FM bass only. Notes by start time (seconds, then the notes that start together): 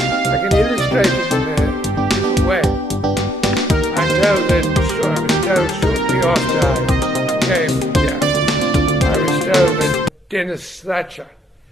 0.25 C2
0.51 C2
0.78 C2
0.91 C2
1.05 C2
1.31 C2
1.58 G1
1.84 G1
1.97 G1
2.11 G1
2.37 G1
2.64 G1
2.90 G1
3.04 G1
3.17 G1
3.43 G1
3.70 D#2
3.97 D#2
4.10 D#2
4.23 D#2
4.49 D#2
4.63 D#2
4.76 D#2
5.03 D#3
5.29 D#2
5.56 D#2
5.82 C2
6.09 C2
6.22 C2
6.35 C2
6.62 C2
6.75 C2
6.89 C2
7.15 C3
7.42 C2
7.68 C2
7.95 D2
8.21 D2
8.35 D2
8.48 D2
8.74 D2
8.88 D2
9.01 D2
9.28 D3
9.54 D2
9.81 D2